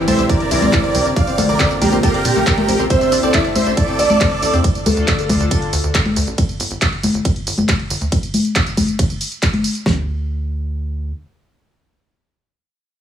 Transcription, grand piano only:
Already playing: E3 E4
0.51 E3 E4
1.38 D3 D4
2.90 C4 C5
3.34 E4 E5
3.99 D4 D5
4.86 A3 A4

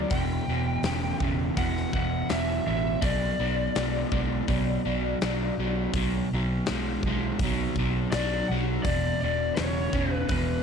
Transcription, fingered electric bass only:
0.11 E1
0.48 E1
0.83 E1
1.21 E1
1.57 E1
1.93 E1
2.30 E1
2.67 A1
3.03 B1
3.39 B1
3.75 B1
4.12 B1
4.49 B1
4.85 B1
5.22 B1
5.58 B1
5.93 B1
6.31 B1
6.69 B1
7.03 B1
7.40 B1
7.76 B1
8.12 B1
8.49 B1
8.85 E1
9.22 E1
9.58 E1
9.94 E1
10.29 E1

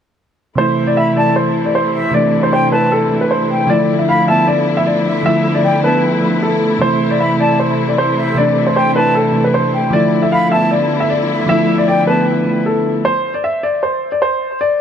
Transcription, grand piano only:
0.58 C5
0.87 D5
0.97 E5
1.17 D5
1.36 C5
1.65 D5
1.75 C5
2.14 D5
2.43 C5
2.53 C5
2.72 B4
2.92 A4
3.21 B4
3.31 C5
3.70 D5
3.99 E5
4.09 F5
4.28 E5
4.48 D5
4.77 E5
4.87 D5
5.26 E5
5.55 D5
5.65 D5
5.84 B4
6.42 A4
6.81 C5
7.11 D5
7.20 E5
7.40 D5
7.59 C5
7.89 D5
7.98 C5
8.37 D5
8.67 C5
8.76 C5
8.96 B4
9.15 A4
9.44 B4
9.54 C5
9.93 D5
10.22 E5
10.32 F5
10.52 E5
10.71 D5
11.00 E5
11.10 D5
11.49 E5
11.78 D5
11.88 D5
12.07 B4
12.66 A4
13.05 C5
13.34 D5
13.44 E5
13.63 D5
13.83 C5
14.12 D5
14.22 C5
14.61 D5

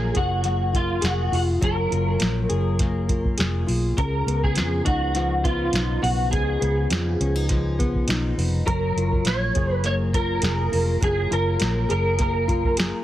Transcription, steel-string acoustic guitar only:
Already playing: F#3 A#3 F4
0.14 G#4
0.45 A#3
0.72 F4
1.01 G#4
1.32 F4
1.61 F#3
1.91 F4
2.19 A#3
2.49 G#4
2.80 A#3
3.09 F4
3.38 G#4
3.67 F4
3.97 C#3
4.27 B3
4.56 F3
4.85 D#4
5.15 F3
5.44 B3
5.73 D#4
6.02 B3
6.33 C#3
6.61 B3
6.91 F3
7.20 C#4
7.36 D#4
7.49 F3
7.79 B3
8.09 D#4
8.38 B3
8.66 F#3
8.98 F4
9.26 A#3
9.55 G#4
9.84 A#3
10.14 F4
10.43 G#4
10.72 F4
11.01 F#3
11.31 F4
11.60 A#3
11.89 G#4
12.19 A#3
12.48 F4
12.77 G#4

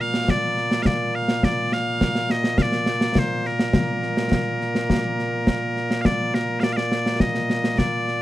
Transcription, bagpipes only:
Already playing: A#2 A#3
0.01 F5
0.30 D5
0.82 D5 F5
1.15 F5
1.44 D5
1.73 F5
2.31 D#5
2.58 F5
2.62 D5
3.19 C5
3.47 A#4
6.01 F5
6.05 D5
6.35 A#4
6.60 D5 F5
6.73 D5 F5
7.20 D#5
7.78 D5

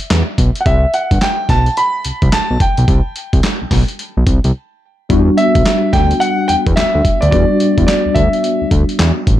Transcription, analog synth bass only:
0.11 E2
0.38 B1
0.66 C2
1.11 G1
1.49 B1
2.05 C2
2.22 C2
2.33 B1
2.50 B1
2.78 B1
2.88 C2
3.33 C2
3.62 B1
3.71 B1
4.17 B1
4.27 C2
4.44 C2
5.10 E2
5.55 B1
5.93 D2
6.49 E2
6.67 E2
6.77 D2
6.95 D2
7.22 D2
7.33 E2
7.78 E2
8.06 D2
8.16 D2
8.62 D2
8.72 D2
9.00 E2
9.27 A1

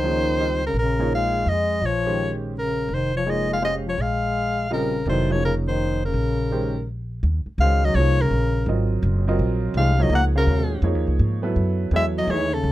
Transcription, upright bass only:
Already playing: C#2
0.74 A#1
1.46 F2
1.82 A#1
2.89 F1
3.98 A#1
5.06 F1
6.14 A#1
7.23 D#2
7.46 muted upright bass stroke
7.58 C#2
7.95 C2
8.31 A#1
8.66 G#1
9.03 F#1
9.39 A#1
9.74 C2
10.10 C#2
10.47 D#2
10.82 F2
10.95 D#2
11.07 C#2
11.19 G#2
11.56 F#2
11.91 E2
12.27 D#2
12.64 C#2

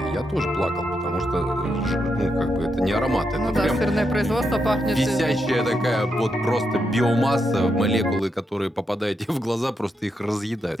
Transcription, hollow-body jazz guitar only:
1.64 D#3 G#3 C#4
3.56 F3 B3 D4
4.40 F#3 A#3 D#4
6.74 F3 G#3 C#4
7.59 F3 G#3 C#4

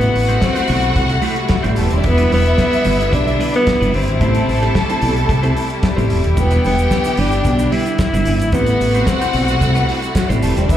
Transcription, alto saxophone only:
Already playing: B3
0.43 C4
1.54 G3
2.07 B3
2.34 B3
3.14 D4
3.56 B3
3.95 C4
5.86 G3
6.40 B3
6.66 B3
7.19 D4
7.72 E4
8.54 B3
9.07 C4
10.18 G3
10.72 B3

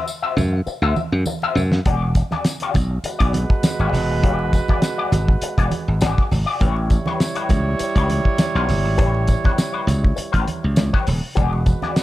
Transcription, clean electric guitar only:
0.06 muted clean electric guitar stroke
0.22 F#4 C5 E5
0.37 muted clean electric guitar stroke
0.53 muted clean electric guitar stroke
0.66 muted clean electric guitar stroke
0.83 F#4 C5 E5
0.97 muted clean electric guitar stroke
1.12 muted clean electric guitar stroke
1.27 muted clean electric guitar stroke
1.43 F#4 C5 E5
1.57 muted clean electric guitar stroke
1.73 muted clean electric guitar stroke
1.86 F#4 G#4 D5
2.03 muted clean electric guitar stroke
2.17 muted clean electric guitar stroke
2.32 F#4 G#4 D5
2.46 muted clean electric guitar stroke
2.62 F#4 G#4 D5
2.75 muted clean electric guitar stroke
2.91 muted clean electric guitar stroke
3.05 muted clean electric guitar stroke
3.19 F#4 G#4 D5
3.34 muted clean electric guitar stroke
3.50 muted clean electric guitar stroke
3.64 muted clean electric guitar stroke
3.80 F#4 G#4 D5
3.93 muted clean electric guitar stroke
4.11 muted clean electric guitar stroke
4.24 F#4 G#4 D5
4.40 muted clean electric guitar stroke
4.54 muted clean electric guitar stroke
4.69 F#4 G#4 D5
4.82 muted clean electric guitar stroke
4.98 F#4 G#4 D5
5.13 muted clean electric guitar stroke
5.28 muted clean electric guitar stroke
5.43 muted clean electric guitar stroke
5.58 F#4 G#4 D5
5.73 muted clean electric guitar stroke
5.88 muted clean electric guitar stroke
6.02 F#4 G#4 D5
6.32 muted clean electric guitar stroke
6.46 F#4 G#4 D5
6.61 G4 B4 C#5
6.77 muted clean electric guitar stroke
6.91 muted clean electric guitar stroke
7.07 G4 B4 C#5
7.20 muted clean electric guitar stroke
7.35 G4 B4 C#5
7.50 muted clean electric guitar stroke
7.67 muted clean electric guitar stroke
7.79 muted clean electric guitar stroke
7.97 G4 B4 C#5
8.10 muted clean electric guitar stroke
8.25 muted clean electric guitar stroke
8.40 muted clean electric guitar stroke
8.55 G4 B4 C#5
8.68 muted clean electric guitar stroke
8.84 muted clean electric guitar stroke
8.98 G4 B4 C#5
9.13 muted clean electric guitar stroke
9.28 muted clean electric guitar stroke
9.44 G4 B4 C#5
9.58 muted clean electric guitar stroke
9.73 G4 B4 C#5
9.87 muted clean electric guitar stroke
10.04 muted clean electric guitar stroke
10.16 muted clean electric guitar stroke
10.32 G4 B4 C#5
10.46 muted clean electric guitar stroke
10.63 muted clean electric guitar stroke
10.77 muted clean electric guitar stroke
10.93 G4 B4 C#5
11.05 muted clean electric guitar stroke
11.22 muted clean electric guitar stroke
11.35 F#4 G#4 D5
11.53 muted clean electric guitar stroke
11.66 muted clean electric guitar stroke
11.82 F#4 G#4 D5
11.97 muted clean electric guitar stroke

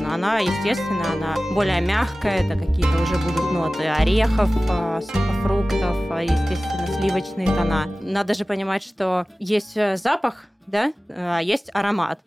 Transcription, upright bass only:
0.48 G1
1.64 D2
2.23 A2
2.39 G2
2.54 F#2
2.68 D2
2.81 D2
3.12 D2
3.98 A1
5.14 G1
5.44 G1
6.29 D2
7.45 G1

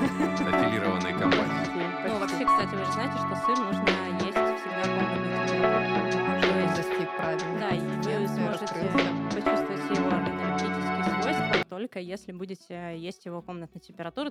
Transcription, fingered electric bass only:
Already playing: F#2
1.17 A1
2.61 F#1
3.72 F#2
4.84 B1
6.27 F#2
7.71 D2
8.82 A1
9.94 F#2
11.38 A1

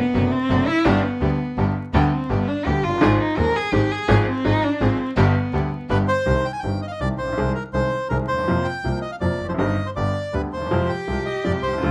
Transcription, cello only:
Already playing: B3
0.32 C4
0.67 E4
0.84 D4
1.03 B3
2.12 C4
2.30 B3
2.48 D4
2.65 G4
2.84 F4
3.19 D#4
3.38 A#4
3.56 G#4
3.73 G4
3.91 G#4
4.28 C4
4.45 D#4
4.63 D4
4.82 C4
5.18 B3
10.71 G4
11.82 F4

